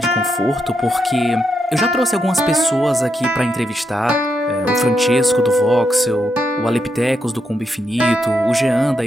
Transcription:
0, 0, Header, 1, 3, 480
1, 0, Start_track
1, 0, Tempo, 1165049
1, 14, Time_signature, 4, 2, 24, 8
1, 974, Tempo, 1140684
1, 2414, Tempo, 1096892
1, 3823, End_track
2, 0, Start_track
2, 0, Title_t, "Shakuhachi"
2, 0, Program_c, 0, 77
2, 24, Note_on_c, 0, 77, 87
2, 358, Note_off_c, 0, 77, 0
2, 358, Note_on_c, 0, 78, 87
2, 448, Note_off_c, 0, 78, 0
2, 448, Note_on_c, 0, 77, 87
2, 543, Note_off_c, 0, 77, 0
2, 543, Note_on_c, 0, 78, 87
2, 634, Note_off_c, 0, 78, 0
2, 634, Note_on_c, 0, 77, 87
2, 982, Note_on_c, 0, 76, 71
2, 988, Note_off_c, 0, 77, 0
2, 1461, Note_off_c, 0, 76, 0
2, 1697, Note_on_c, 0, 74, 77
2, 1936, Note_on_c, 0, 71, 83
2, 1942, Note_off_c, 0, 74, 0
2, 2900, Note_off_c, 0, 71, 0
2, 3375, Note_on_c, 0, 76, 84
2, 3823, Note_off_c, 0, 76, 0
2, 3823, End_track
3, 0, Start_track
3, 0, Title_t, "Koto"
3, 0, Program_c, 1, 107
3, 13, Note_on_c, 1, 65, 73
3, 731, Note_off_c, 1, 65, 0
3, 733, Note_on_c, 1, 65, 63
3, 979, Note_on_c, 1, 62, 59
3, 1004, Note_off_c, 1, 65, 0
3, 1080, Note_off_c, 1, 62, 0
3, 1080, Note_on_c, 1, 64, 59
3, 1340, Note_off_c, 1, 64, 0
3, 1341, Note_on_c, 1, 64, 59
3, 1701, Note_on_c, 1, 62, 66
3, 1945, Note_on_c, 1, 59, 65
3, 2294, Note_off_c, 1, 64, 0
3, 2664, Note_off_c, 1, 62, 0
3, 2666, Note_on_c, 1, 62, 53
3, 3104, Note_off_c, 1, 59, 0
3, 3383, Note_on_c, 1, 64, 65
3, 3727, Note_off_c, 1, 62, 0
3, 3823, Note_off_c, 1, 64, 0
3, 3823, End_track
0, 0, End_of_file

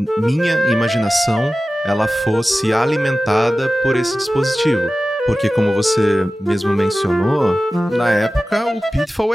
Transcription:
0, 0, Header, 1, 2, 480
1, 0, Start_track
1, 0, Tempo, 646552
1, 44, Time_signature, 3, 2, 24, 8
1, 2923, Tempo, 628931
1, 6836, End_track
2, 0, Start_track
2, 0, Title_t, "Recorder"
2, 0, Program_c, 0, 74
2, 50, Note_on_c, 0, 69, 61
2, 159, Note_off_c, 0, 69, 0
2, 163, Note_on_c, 0, 70, 56
2, 208, Note_off_c, 0, 70, 0
2, 284, Note_on_c, 0, 72, 63
2, 533, Note_on_c, 0, 74, 68
2, 544, Note_off_c, 0, 72, 0
2, 655, Note_on_c, 0, 76, 62
2, 666, Note_off_c, 0, 74, 0
2, 771, Note_off_c, 0, 76, 0
2, 775, Note_on_c, 0, 77, 66
2, 1017, Note_on_c, 0, 74, 72
2, 1028, Note_off_c, 0, 77, 0
2, 1131, Note_on_c, 0, 76, 61
2, 1143, Note_off_c, 0, 74, 0
2, 1246, Note_on_c, 0, 74, 65
2, 1257, Note_off_c, 0, 76, 0
2, 1477, Note_off_c, 0, 74, 0
2, 1482, Note_on_c, 0, 72, 62
2, 1716, Note_off_c, 0, 72, 0
2, 1726, Note_on_c, 0, 70, 65
2, 1770, Note_off_c, 0, 70, 0
2, 1852, Note_on_c, 0, 67, 61
2, 1964, Note_on_c, 0, 69, 73
2, 1976, Note_off_c, 0, 67, 0
2, 2083, Note_on_c, 0, 70, 64
2, 2094, Note_off_c, 0, 69, 0
2, 2199, Note_on_c, 0, 72, 70
2, 2210, Note_off_c, 0, 70, 0
2, 2430, Note_off_c, 0, 72, 0
2, 2435, Note_on_c, 0, 69, 76
2, 2567, Note_on_c, 0, 70, 69
2, 2578, Note_off_c, 0, 69, 0
2, 2673, Note_off_c, 0, 70, 0
2, 2677, Note_on_c, 0, 72, 73
2, 2925, Note_on_c, 0, 65, 73
2, 2936, Note_off_c, 0, 72, 0
2, 3056, Note_on_c, 0, 67, 69
2, 3068, Note_off_c, 0, 65, 0
2, 3167, Note_off_c, 0, 67, 0
2, 3171, Note_on_c, 0, 69, 71
2, 3299, Note_on_c, 0, 72, 71
2, 3310, Note_off_c, 0, 69, 0
2, 3398, Note_off_c, 0, 72, 0
2, 3403, Note_on_c, 0, 70, 90
2, 3534, Note_on_c, 0, 72, 75
2, 3545, Note_off_c, 0, 70, 0
2, 3644, Note_on_c, 0, 74, 78
2, 3655, Note_off_c, 0, 72, 0
2, 3884, Note_on_c, 0, 71, 92
2, 3896, Note_off_c, 0, 74, 0
2, 4011, Note_on_c, 0, 73, 75
2, 4022, Note_off_c, 0, 71, 0
2, 4123, Note_on_c, 0, 71, 88
2, 4134, Note_off_c, 0, 73, 0
2, 4365, Note_off_c, 0, 71, 0
2, 4370, Note_on_c, 0, 69, 84
2, 4663, Note_off_c, 0, 69, 0
2, 4846, Note_on_c, 0, 65, 87
2, 4892, Note_off_c, 0, 65, 0
2, 4973, Note_on_c, 0, 67, 78
2, 5080, Note_off_c, 0, 67, 0
2, 5084, Note_on_c, 0, 69, 81
2, 5196, Note_off_c, 0, 69, 0
2, 5213, Note_on_c, 0, 67, 77
2, 5317, Note_off_c, 0, 67, 0
2, 5322, Note_on_c, 0, 65, 81
2, 5438, Note_on_c, 0, 67, 79
2, 5450, Note_off_c, 0, 65, 0
2, 5552, Note_off_c, 0, 67, 0
2, 5557, Note_on_c, 0, 69, 81
2, 5805, Note_off_c, 0, 69, 0
2, 5815, Note_on_c, 0, 53, 84
2, 5937, Note_off_c, 0, 53, 0
2, 5953, Note_on_c, 0, 71, 84
2, 6051, Note_off_c, 0, 71, 0
2, 6056, Note_on_c, 0, 72, 81
2, 6173, Note_off_c, 0, 72, 0
2, 6187, Note_on_c, 0, 76, 77
2, 6233, Note_off_c, 0, 76, 0
2, 6288, Note_on_c, 0, 74, 90
2, 6334, Note_off_c, 0, 74, 0
2, 6412, Note_on_c, 0, 76, 80
2, 6458, Note_off_c, 0, 76, 0
2, 6517, Note_on_c, 0, 77, 88
2, 6563, Note_off_c, 0, 77, 0
2, 6651, Note_on_c, 0, 76, 77
2, 6696, Note_off_c, 0, 76, 0
2, 6764, Note_on_c, 0, 74, 89
2, 6836, Note_off_c, 0, 74, 0
2, 6836, End_track
0, 0, End_of_file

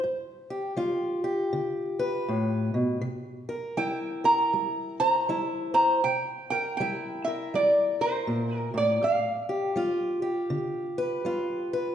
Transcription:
0, 0, Header, 1, 3, 480
1, 0, Start_track
1, 0, Tempo, 748130
1, 24, Time_signature, 4, 2, 24, 8
1, 7663, End_track
2, 0, Start_track
2, 0, Title_t, "Resonator guitar played with a steel bar"
2, 0, Program_c, 0, 25
2, 2420, Note_on_c, 0, 79, 89
2, 2701, Note_off_c, 0, 79, 0
2, 2727, Note_on_c, 0, 82, 97
2, 3199, Note_off_c, 0, 82, 0
2, 3207, Note_on_c, 0, 82, 104
2, 3677, Note_off_c, 0, 82, 0
2, 3685, Note_on_c, 0, 82, 89
2, 3874, Note_on_c, 0, 79, 92
2, 3876, Note_off_c, 0, 82, 0
2, 4165, Note_off_c, 0, 79, 0
2, 4172, Note_on_c, 0, 79, 92
2, 4336, Note_off_c, 0, 79, 0
2, 4343, Note_on_c, 0, 79, 85
2, 4648, Note_on_c, 0, 76, 81
2, 4653, Note_off_c, 0, 79, 0
2, 4837, Note_off_c, 0, 76, 0
2, 4846, Note_on_c, 0, 74, 84
2, 5138, Note_off_c, 0, 74, 0
2, 5141, Note_on_c, 0, 72, 85
2, 5500, Note_off_c, 0, 72, 0
2, 5500, Note_on_c, 0, 70, 85
2, 5628, Note_off_c, 0, 70, 0
2, 5630, Note_on_c, 0, 74, 85
2, 5799, Note_on_c, 0, 77, 84
2, 5807, Note_off_c, 0, 74, 0
2, 6726, Note_off_c, 0, 77, 0
2, 7663, End_track
3, 0, Start_track
3, 0, Title_t, "Steel-string acoustic guitar"
3, 0, Program_c, 1, 25
3, 23, Note_on_c, 1, 43, 71
3, 323, Note_on_c, 1, 67, 53
3, 468, Note_off_c, 1, 43, 0
3, 491, Note_on_c, 1, 55, 61
3, 496, Note_on_c, 1, 65, 62
3, 793, Note_off_c, 1, 67, 0
3, 795, Note_on_c, 1, 67, 54
3, 943, Note_off_c, 1, 55, 0
3, 980, Note_on_c, 1, 50, 65
3, 1279, Note_on_c, 1, 71, 67
3, 1428, Note_off_c, 1, 50, 0
3, 1466, Note_on_c, 1, 45, 63
3, 1756, Note_off_c, 1, 45, 0
3, 1759, Note_on_c, 1, 47, 57
3, 1922, Note_off_c, 1, 65, 0
3, 1924, Note_off_c, 1, 71, 0
3, 1932, Note_off_c, 1, 47, 0
3, 1934, Note_on_c, 1, 48, 78
3, 2235, Note_off_c, 1, 67, 0
3, 2238, Note_on_c, 1, 70, 57
3, 2386, Note_off_c, 1, 48, 0
3, 2419, Note_on_c, 1, 55, 67
3, 2423, Note_on_c, 1, 64, 59
3, 2719, Note_off_c, 1, 70, 0
3, 2722, Note_on_c, 1, 70, 56
3, 2869, Note_off_c, 1, 55, 0
3, 2909, Note_on_c, 1, 55, 64
3, 3210, Note_on_c, 1, 72, 65
3, 3354, Note_off_c, 1, 55, 0
3, 3387, Note_off_c, 1, 64, 0
3, 3394, Note_on_c, 1, 55, 59
3, 3397, Note_on_c, 1, 64, 57
3, 3674, Note_off_c, 1, 72, 0
3, 3682, Note_on_c, 1, 72, 66
3, 3836, Note_off_c, 1, 55, 0
3, 3847, Note_off_c, 1, 70, 0
3, 3847, Note_off_c, 1, 72, 0
3, 3853, Note_off_c, 1, 64, 0
3, 3875, Note_on_c, 1, 48, 75
3, 4182, Note_on_c, 1, 70, 56
3, 4317, Note_off_c, 1, 48, 0
3, 4364, Note_on_c, 1, 55, 65
3, 4369, Note_on_c, 1, 64, 59
3, 4655, Note_off_c, 1, 70, 0
3, 4668, Note_on_c, 1, 70, 53
3, 4802, Note_off_c, 1, 55, 0
3, 4838, Note_on_c, 1, 55, 67
3, 5131, Note_off_c, 1, 70, 0
3, 5139, Note_on_c, 1, 70, 61
3, 5278, Note_off_c, 1, 55, 0
3, 5308, Note_on_c, 1, 46, 58
3, 5604, Note_off_c, 1, 46, 0
3, 5607, Note_on_c, 1, 45, 64
3, 5774, Note_off_c, 1, 70, 0
3, 5776, Note_off_c, 1, 64, 0
3, 5789, Note_off_c, 1, 45, 0
3, 5791, Note_on_c, 1, 43, 74
3, 6089, Note_on_c, 1, 67, 59
3, 6233, Note_off_c, 1, 43, 0
3, 6260, Note_on_c, 1, 55, 67
3, 6267, Note_on_c, 1, 65, 63
3, 6555, Note_off_c, 1, 67, 0
3, 6558, Note_on_c, 1, 67, 58
3, 6706, Note_off_c, 1, 55, 0
3, 6737, Note_on_c, 1, 50, 70
3, 7045, Note_on_c, 1, 71, 70
3, 7184, Note_off_c, 1, 50, 0
3, 7216, Note_off_c, 1, 65, 0
3, 7217, Note_on_c, 1, 55, 61
3, 7224, Note_on_c, 1, 65, 56
3, 7521, Note_off_c, 1, 71, 0
3, 7528, Note_on_c, 1, 71, 66
3, 7662, Note_off_c, 1, 55, 0
3, 7663, Note_off_c, 1, 65, 0
3, 7663, Note_off_c, 1, 67, 0
3, 7663, Note_off_c, 1, 71, 0
3, 7663, End_track
0, 0, End_of_file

